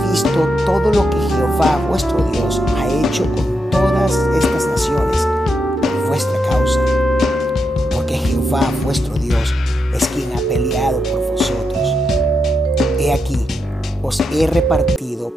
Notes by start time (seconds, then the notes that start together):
Already playing: A1 G3 A#3 C#4 E4 G4 A4
0.24 C#2 A#4, snare, closed hi-hat
0.58 closed hi-hat
0.92 D2 F3 G#3 C4 D4 E4 G#4, kick, closed hi-hat
1.29 G4, closed hi-hat
1.62 C2 F4, snare, closed hi-hat
1.98 E4, kick, closed hi-hat
2.19 kick
2.32 G1 A3 B3 D4 F4 G4, closed hi-hat
2.67 A3 B3 D4 F4 A4, kick, closed hi-hat
2.89 closed hi-hat
3.04 A1, snare, closed hi-hat
3.24 kick
3.37 kick, closed hi-hat
3.71 C2 A#3 C4 D4 D#4 G4 D5, kick, closed hi-hat
4.07 A#4, closed hi-hat
4.41 D2, snare, closed hi-hat
4.77 A4, kick, closed hi-hat
4.98 kick
5.13 D#2, closed hi-hat
5.46 A#3 C4 D4 D#4 G4, kick, closed hi-hat
5.77 A4
5.82 G2 A#4, snare, closed hi-hat
6.16 C5, open hi-hat
6.50 C2 A#3 C4 D4 D#4 G4, kick, closed hi-hat
6.87 closed hi-hat
7.19 D2, snare, closed hi-hat
7.40 closed hi-hat
7.56 kick, closed hi-hat
7.76 kick, closed hi-hat
7.91 D#2, closed hi-hat
8.24 A#3 C4 D4 D#4 G4, kick, closed hi-hat
8.61 A#1, snare, closed hi-hat
8.82 kick
8.95 kick, closed hi-hat
9.16 kick
9.30 C2, kick, crash
9.66 closed hi-hat
9.99 A#1, snare, closed hi-hat
10.20 closed hi-hat
10.35 A4, kick, closed hi-hat
10.55 kick
10.71 A1, closed hi-hat
11.05 C#5, closed hi-hat
11.40 G1, snare, closed hi-hat
11.74 C#2 E5, open hi-hat
12.09 D2 D5, kick, closed hi-hat
12.44 closed hi-hat
12.65 C5
12.77 C2 A#4, snare, closed hi-hat
13.14 kick, closed hi-hat
13.34 kick
13.49 G1, closed hi-hat
13.84 closed hi-hat
14.19 D2, snare, closed hi-hat
14.40 kick
14.53 C5, kick, closed hi-hat
14.74 kick
14.88 C2, kick, closed hi-hat